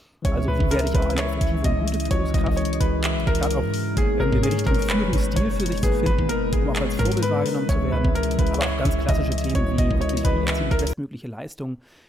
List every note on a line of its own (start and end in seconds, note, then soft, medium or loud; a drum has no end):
0.22 0.47 C#2 loud
0.22 3.93 C#3 medium
0.22 0.67 E3 loud
0.22 3.93 E3 medium
0.22 0.68 G#3 loud
0.22 10.93 G#3 medium
0.22 0.69 C#4 loud
0.22 3.93 E4 medium
0.22 0.44 C#5 medium
0.22 2.07 E5 loud
0.22 kick loud
0.22 closed hi-hat medium
0.27 0.69 E4 medium
0.27 0.70 G#4 loud
0.48 0.60 C#2 loud
0.48 0.67 B4 medium
0.60 0.93 C#2 loud
0.60 kick loud
0.71 0.91 A#4 medium
0.71 closed hi-hat medium
0.79 closed hi-hat medium
0.87 closed hi-hat medium
0.92 1.39 C#2 loud
0.92 1.52 E3 medium
0.92 1.52 G#3 medium
0.92 1.53 C#4 medium
0.92 1.14 B4 medium
0.92 kick loud
0.92 closed hi-hat medium
0.96 1.54 E4 medium
0.96 1.55 G#4 medium
1.02 closed hi-hat soft
1.10 closed hi-hat soft
1.18 1.62 C#5 medium
1.18 clap loud
1.18 closed hi-hat medium
1.41 1.63 C#2 loud
1.41 kick medium
1.41 closed hi-hat medium
1.64 2.09 C#2 loud
1.64 2.08 D#5 medium
1.64 kick loud
1.64 closed hi-hat medium
1.88 closed hi-hat medium
1.94 closed hi-hat medium
2.00 closed hi-hat medium
2.05 2.31 E3 loud
2.05 closed hi-hat soft
2.09 2.33 C#2 loud
2.09 2.32 G#3 loud
2.09 2.33 C#4 medium
2.09 2.33 E4 medium
2.09 2.30 C#5 medium
2.09 3.00 D#5 loud
2.09 kick loud
2.09 closed hi-hat medium
2.14 2.34 F#4 loud
2.34 2.79 C#2 loud
2.34 2.54 D#5 medium
2.34 kick loud
2.34 closed hi-hat medium
2.44 2.67 E3 medium
2.44 2.67 G#3 medium
2.44 2.68 C#4 medium
2.44 kick loud
2.48 2.69 E4 medium
2.48 2.70 A#4 medium
2.56 2.76 C#5 medium
2.56 closed hi-hat soft
2.65 closed hi-hat medium
2.73 closed hi-hat medium
2.78 3.18 C#2 loud
2.78 3.38 E3 medium
2.78 3.38 G#3 medium
2.78 3.39 C#4 medium
2.78 3.24 B4 medium
2.78 kick loud
2.78 closed hi-hat medium
2.82 3.40 E4 medium
2.82 3.41 G#4 medium
3.04 3.48 E5 medium
3.04 clap loud
3.04 closed hi-hat medium
3.16 3.27 B1 loud
3.27 3.64 C#2 loud
3.27 3.93 A#4 medium
3.27 kick medium
3.27 closed hi-hat medium
3.35 closed hi-hat medium
3.43 closed hi-hat medium
3.51 closed hi-hat medium
3.63 3.95 G#2 loud
3.74 open hi-hat medium
3.94 4.19 G#1 loud
3.94 7.65 B2 medium
3.94 4.39 G#3 loud
3.94 4.40 A#3 loud
3.94 4.41 B3 medium
3.94 7.65 D#4 medium
3.94 4.17 G#4 medium
3.94 5.79 C#5 loud
3.94 kick loud
3.94 closed hi-hat medium
3.99 4.41 D#4 loud
3.99 4.42 G#4 loud
4.20 4.32 G#1 loud
4.20 4.40 A#4 medium
4.32 4.65 G#2 loud
4.32 kick loud
4.43 4.63 G#4 medium
4.43 closed hi-hat medium
4.51 closed hi-hat medium
4.59 closed hi-hat medium
4.63 4.91 G#1 loud
4.63 5.24 G#3 medium
4.63 5.25 B3 medium
4.63 4.86 A#4 loud
4.63 kick loud
4.63 closed hi-hat medium
4.68 5.26 D#4 medium
4.68 5.27 B4 medium
4.74 closed hi-hat soft
4.82 closed hi-hat soft
4.89 5.12 F#1 loud
4.89 5.33 B4 medium
4.89 clap loud
4.89 closed hi-hat medium
5.13 5.35 G#1 loud
5.13 kick medium
5.13 closed hi-hat medium
5.36 5.81 F#1 loud
5.36 5.80 C#5 medium
5.36 kick loud
5.36 closed hi-hat medium
5.60 closed hi-hat medium
5.66 closed hi-hat medium
5.72 closed hi-hat medium
5.78 6.03 G#3 loud
5.78 closed hi-hat soft
5.82 6.05 G#1 loud
5.82 6.04 A#3 loud
5.82 6.05 B3 medium
5.82 6.06 D#4 medium
5.82 6.02 G#4 medium
5.82 6.72 B4 loud
5.82 kick loud
5.82 closed hi-hat medium
5.86 6.06 B4 loud
6.06 6.43 G#1 loud
6.06 6.26 B4 medium
6.06 kick loud
6.06 closed hi-hat medium
6.16 6.39 G#3 medium
6.16 6.40 A#3 medium
6.16 6.40 B3 medium
6.16 kick loud
6.21 6.41 D#4 medium
6.21 6.42 G#4 medium
6.29 6.49 A#4 medium
6.29 closed hi-hat medium
6.42 6.52 F#1 loud
6.50 6.97 G#1 loud
6.50 7.10 G#3 medium
6.50 7.11 B3 medium
6.50 6.96 G#4 medium
6.50 7.11 A#4 medium
6.50 kick loud
6.50 closed hi-hat medium
6.54 7.12 D#4 medium
6.54 7.13 B4 medium
6.76 7.20 C#5 medium
6.76 clap loud
6.76 closed hi-hat medium
6.99 7.44 G#2 loud
6.99 7.19 A#4 medium
6.99 kick medium
6.99 closed hi-hat medium
7.05 closed hi-hat medium
7.12 closed hi-hat medium
7.17 closed hi-hat medium
7.22 7.66 B4 medium
7.22 7.45 B4 medium
7.22 closed hi-hat loud
7.46 7.68 A#4 medium
7.46 open hi-hat medium
7.66 7.91 C#2 loud
7.66 10.93 C#3 medium
7.66 8.11 E3 loud
7.66 10.93 E3 medium
7.66 8.12 G#3 medium
7.66 8.13 C#4 medium
7.66 10.93 E4 medium
7.66 7.88 C#5 medium
7.66 9.51 E5 loud
7.66 kick loud
7.66 closed hi-hat medium
7.71 8.14 E4 medium
7.71 8.14 G#4 loud
7.92 8.04 C#2 loud
7.92 8.12 B4 medium
8.05 8.37 C#2 loud
8.05 kick loud
8.15 8.35 A#4 medium
8.15 closed hi-hat medium
8.23 closed hi-hat medium
8.31 closed hi-hat medium
8.36 8.83 C#2 loud
8.36 8.96 E3 medium
8.36 8.97 G#3 medium
8.36 8.97 C#4 medium
8.36 8.58 B4 medium
8.36 kick loud
8.36 closed hi-hat medium
8.40 8.98 E4 medium
8.40 8.99 G#4 medium
8.47 closed hi-hat soft
8.54 closed hi-hat soft
8.62 9.06 C#5 medium
8.62 clap loud
8.62 closed hi-hat medium
8.85 9.08 C#2 loud
8.85 kick medium
8.85 closed hi-hat medium
9.09 9.53 C#2 loud
9.09 9.53 D#5 medium
9.09 kick loud
9.09 closed hi-hat medium
9.32 closed hi-hat medium
9.38 closed hi-hat medium
9.44 closed hi-hat medium
9.50 9.75 E3 loud
9.50 closed hi-hat soft
9.54 9.77 C#2 loud
9.54 9.76 G#3 loud
9.54 9.77 C#4 medium
9.54 9.78 E4 medium
9.54 9.74 C#5 medium
9.54 10.44 D#5 loud
9.54 kick loud
9.54 closed hi-hat medium
9.58 9.78 F#4 loud
9.78 10.23 C#2 loud
9.78 9.98 D#5 medium
9.78 kick loud
9.78 closed hi-hat medium
9.88 10.11 E3 medium
9.88 10.12 G#3 medium
9.88 10.12 C#4 medium
9.88 kick loud
9.92 10.13 E4 medium
9.92 10.14 A#4 medium
10.01 10.21 C#5 medium
10.01 closed hi-hat soft
10.09 closed hi-hat medium
10.17 closed hi-hat medium
10.22 10.62 C#2 loud
10.22 10.82 E3 medium
10.22 10.83 G#3 medium
10.22 10.83 C#4 medium
10.22 10.68 B4 medium
10.22 kick loud
10.22 closed hi-hat loud
10.26 10.84 E4 medium
10.26 10.85 G#4 medium
10.48 10.92 E5 medium
10.48 clap loud
10.48 closed hi-hat medium
10.60 10.71 B1 loud
10.71 10.93 C#2 loud
10.71 10.93 A#4 medium
10.71 kick medium
10.71 closed hi-hat medium
10.79 closed hi-hat medium
10.87 closed hi-hat medium